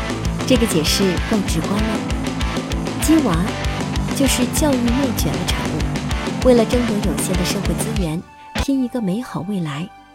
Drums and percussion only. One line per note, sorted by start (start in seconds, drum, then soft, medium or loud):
0.10 snare loud
0.25 kick loud
0.25 open hi-hat medium
0.41 snare loud
0.56 kick loud
0.56 open hi-hat medium
0.71 snare loud
0.87 kick loud
0.87 open hi-hat medium
1.02 snare loud
1.17 kick loud
1.17 open hi-hat medium
1.33 snare loud
1.48 kick loud
1.48 open hi-hat medium
1.64 snare loud
1.79 kick loud
1.79 open hi-hat medium
1.95 snare loud
2.10 kick medium
2.10 open hi-hat medium
2.27 snare loud
2.41 kick loud
2.41 open hi-hat medium
2.57 snare loud
2.72 kick loud
2.72 open hi-hat medium
2.87 snare loud
3.02 kick loud
3.02 open hi-hat medium
3.19 snare loud
3.33 kick medium
3.33 open hi-hat soft
3.48 snare loud
3.65 kick loud
3.65 open hi-hat medium
3.81 snare loud
3.96 kick loud
3.96 open hi-hat medium
4.11 snare loud
4.26 kick loud
4.26 open hi-hat medium
4.42 snare loud
4.57 kick medium
4.57 open hi-hat soft
4.73 snare loud
4.88 kick loud
4.88 open hi-hat medium
5.04 snare loud
5.19 kick loud
5.19 open hi-hat medium
5.34 snare loud
5.50 kick loud
5.50 open hi-hat soft
5.65 snare loud
5.80 kick medium
5.80 open hi-hat soft
5.96 snare loud
6.11 kick loud
6.11 open hi-hat medium
6.27 snare loud
6.42 kick loud
6.42 open hi-hat medium
6.58 snare loud
6.72 kick loud
6.72 open hi-hat medium
6.88 snare loud
7.03 kick loud
7.03 open hi-hat soft
7.19 snare loud
7.34 kick loud
7.34 open hi-hat medium
7.50 snare loud
7.65 kick loud
7.65 open hi-hat medium
7.80 snare loud
7.96 kick medium
7.96 crash medium
8.58 kick loud
8.58 crash loud